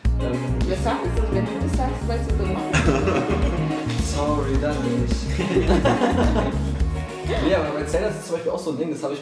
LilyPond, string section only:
\new Staff \with { instrumentName = "String section" } { \time 4/4 \key bes \minor \tempo 4 = 106 << { <aes bes des'>1 | <ees f' ges'>1 | aes1 | <ees f' ges'>1 | } \\ { r1 | bes1~ | bes1~ | bes1 | } >> }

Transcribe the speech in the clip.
Ähm, Wer sagt es das? Wenn du das sagst, weißt du, dann mach ich sorry, dann nicht. nee, aber bei Zelda ist es zum Beispiel auch so ein Ding, das habe ich